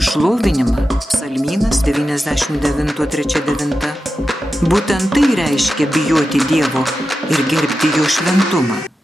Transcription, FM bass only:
0, 0, Header, 1, 2, 480
1, 0, Start_track
1, 0, Key_signature, 0, "minor"
1, 0, Tempo, 468750
1, 75, Time_signature, 4, 2, 24, 8
1, 9081, End_track
2, 0, Start_track
2, 0, Title_t, "FM bass"
2, 0, Program_c, 0, 39
2, 444, Note_on_c, 0, 33, 94
2, 519, Note_off_c, 0, 33, 0
2, 685, Note_on_c, 0, 33, 83
2, 759, Note_off_c, 0, 33, 0
2, 794, Note_on_c, 0, 33, 83
2, 883, Note_off_c, 0, 33, 0
2, 924, Note_on_c, 0, 33, 84
2, 999, Note_off_c, 0, 33, 0
2, 1645, Note_on_c, 0, 28, 88
2, 1720, Note_off_c, 0, 28, 0
2, 1755, Note_on_c, 0, 33, 92
2, 1924, Note_off_c, 0, 33, 0
2, 2365, Note_on_c, 0, 33, 94
2, 2439, Note_off_c, 0, 33, 0
2, 2605, Note_on_c, 0, 33, 85
2, 2679, Note_off_c, 0, 33, 0
2, 2714, Note_on_c, 0, 33, 85
2, 2803, Note_off_c, 0, 33, 0
2, 2844, Note_on_c, 0, 33, 85
2, 2919, Note_off_c, 0, 33, 0
2, 3084, Note_on_c, 0, 33, 97
2, 3159, Note_off_c, 0, 33, 0
2, 3325, Note_on_c, 0, 33, 91
2, 3399, Note_off_c, 0, 33, 0
2, 3564, Note_on_c, 0, 31, 98
2, 3639, Note_off_c, 0, 31, 0
2, 3805, Note_on_c, 0, 33, 81
2, 3879, Note_off_c, 0, 33, 0
2, 4285, Note_on_c, 0, 33, 96
2, 4360, Note_off_c, 0, 33, 0
2, 4525, Note_on_c, 0, 33, 86
2, 4599, Note_off_c, 0, 33, 0
2, 4635, Note_on_c, 0, 33, 84
2, 4723, Note_off_c, 0, 33, 0
2, 4765, Note_on_c, 0, 33, 88
2, 4840, Note_off_c, 0, 33, 0
2, 5005, Note_on_c, 0, 33, 96
2, 5079, Note_off_c, 0, 33, 0
2, 5246, Note_on_c, 0, 33, 95
2, 5320, Note_off_c, 0, 33, 0
2, 5485, Note_on_c, 0, 31, 99
2, 5560, Note_off_c, 0, 31, 0
2, 5725, Note_on_c, 0, 33, 83
2, 5800, Note_off_c, 0, 33, 0
2, 6206, Note_on_c, 0, 33, 97
2, 6280, Note_off_c, 0, 33, 0
2, 6445, Note_on_c, 0, 33, 85
2, 6520, Note_off_c, 0, 33, 0
2, 6556, Note_on_c, 0, 33, 89
2, 6644, Note_off_c, 0, 33, 0
2, 6685, Note_on_c, 0, 33, 89
2, 6759, Note_off_c, 0, 33, 0
2, 6925, Note_on_c, 0, 33, 100
2, 7000, Note_off_c, 0, 33, 0
2, 7165, Note_on_c, 0, 33, 95
2, 7240, Note_off_c, 0, 33, 0
2, 7405, Note_on_c, 0, 31, 99
2, 7480, Note_off_c, 0, 31, 0
2, 7645, Note_on_c, 0, 33, 81
2, 7720, Note_off_c, 0, 33, 0
2, 8125, Note_on_c, 0, 33, 103
2, 8200, Note_off_c, 0, 33, 0
2, 8365, Note_on_c, 0, 33, 88
2, 8440, Note_off_c, 0, 33, 0
2, 8475, Note_on_c, 0, 33, 89
2, 8563, Note_off_c, 0, 33, 0
2, 8606, Note_on_c, 0, 33, 89
2, 8680, Note_off_c, 0, 33, 0
2, 9081, End_track
0, 0, End_of_file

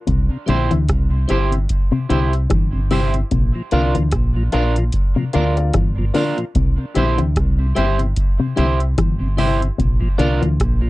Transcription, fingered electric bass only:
0, 0, Header, 1, 2, 480
1, 0, Start_track
1, 0, Tempo, 808625
1, 47, Time_signature, 4, 2, 24, 8
1, 6464, End_track
2, 0, Start_track
2, 0, Title_t, "Fingered electric bass"
2, 0, Program_c, 0, 33
2, 48, Note_on_c, 0, 36, 98
2, 168, Note_off_c, 0, 36, 0
2, 289, Note_on_c, 0, 34, 88
2, 409, Note_off_c, 0, 34, 0
2, 428, Note_on_c, 0, 38, 85
2, 517, Note_off_c, 0, 38, 0
2, 531, Note_on_c, 0, 36, 83
2, 741, Note_off_c, 0, 36, 0
2, 775, Note_on_c, 0, 31, 80
2, 983, Note_off_c, 0, 31, 0
2, 1251, Note_on_c, 0, 36, 84
2, 1461, Note_off_c, 0, 36, 0
2, 1492, Note_on_c, 0, 31, 93
2, 1913, Note_off_c, 0, 31, 0
2, 1970, Note_on_c, 0, 34, 93
2, 2090, Note_off_c, 0, 34, 0
2, 2215, Note_on_c, 0, 36, 93
2, 2332, Note_off_c, 0, 36, 0
2, 2355, Note_on_c, 0, 38, 87
2, 2442, Note_off_c, 0, 38, 0
2, 2449, Note_on_c, 0, 34, 80
2, 2660, Note_off_c, 0, 34, 0
2, 2696, Note_on_c, 0, 34, 75
2, 2904, Note_off_c, 0, 34, 0
2, 3179, Note_on_c, 0, 38, 89
2, 3386, Note_off_c, 0, 38, 0
2, 3412, Note_on_c, 0, 31, 83
2, 3622, Note_off_c, 0, 31, 0
2, 3894, Note_on_c, 0, 36, 96
2, 4012, Note_off_c, 0, 36, 0
2, 4134, Note_on_c, 0, 34, 96
2, 4252, Note_off_c, 0, 34, 0
2, 4268, Note_on_c, 0, 38, 85
2, 4358, Note_off_c, 0, 38, 0
2, 4372, Note_on_c, 0, 36, 86
2, 4582, Note_off_c, 0, 36, 0
2, 4613, Note_on_c, 0, 31, 79
2, 4822, Note_off_c, 0, 31, 0
2, 5098, Note_on_c, 0, 36, 87
2, 5305, Note_off_c, 0, 36, 0
2, 5334, Note_on_c, 0, 31, 87
2, 5754, Note_off_c, 0, 31, 0
2, 5813, Note_on_c, 0, 34, 91
2, 5931, Note_off_c, 0, 34, 0
2, 6052, Note_on_c, 0, 36, 83
2, 6171, Note_off_c, 0, 36, 0
2, 6186, Note_on_c, 0, 38, 87
2, 6277, Note_off_c, 0, 38, 0
2, 6295, Note_on_c, 0, 34, 86
2, 6464, Note_off_c, 0, 34, 0
2, 6464, End_track
0, 0, End_of_file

